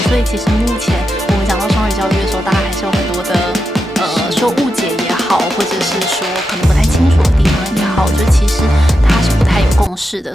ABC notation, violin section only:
X:1
M:4/4
L:1/16
Q:1/4=146
K:Dm
V:1 name="Violin section"
d D D z D D c D D D c D D D c D | D D z D D A D D d D D D d D D D | f A A z A A e A f A A z A A e A | f A A z f A A z f A f A z4 |
z16 | z16 |]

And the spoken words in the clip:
所以，其实目前我们讲到双语教育的时候，大家还是有很多的。呃，说误解也好，或者是说可能不太清楚的地方也好，就其实大家是不太有共识的。